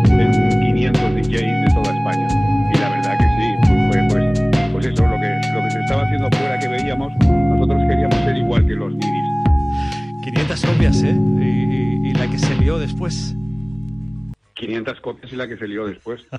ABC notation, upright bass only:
X:1
M:4/4
L:1/16
Q:"Swing 16ths" 1/4=67
K:G#dor
V:1 name="Upright bass" clef=bass
G,,,4 F,,,2 z4 G,,,2 z2 A,,, z | G,,,4 A,,,2 z4 G,,,2 z2 F,,, z | C,,4 B,,,2 z4 C,,2 z2 D,, z | G,,,16 |]